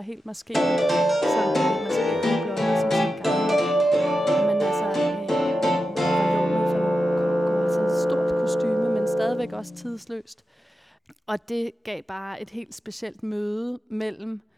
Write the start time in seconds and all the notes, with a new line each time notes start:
0.54 D2 D3 F3 C4 D4 A4 E5
0.78 D5
0.89 D3 F3 C4 D4 A4 C5
1.09 A#4
1.21 D#2 D#3 F#3 C4 D#4 A4 B4
1.55 D#3 F#3 C4 D#4 A4
1.88 E2 E3 A#3 D4 G4 A#4
2.23 E3 A#3 D4 G4
2.56 A2 C#3 E3 A3 C#4 G4
2.90 C#3 E3 A3 C#4 G4
3.23 D3 F3 C4 D4 A4 E5
3.49 D5
3.58 D3 F3 C4 D4 A4
3.80 C5
3.92 A2 D3 F3 C4 D4 A4 D5
4.27 D3 F3 C4 D4 A4
4.60 D3 F3 C4 D4 A4
4.94 D3 F3 C4 D4 A4
5.28 A2 D3 F3 C4 D4 A4
5.62 D3 F3 C4 D4 A4
5.95 D2 D3 F3 C4 D4 F5
6.00 A4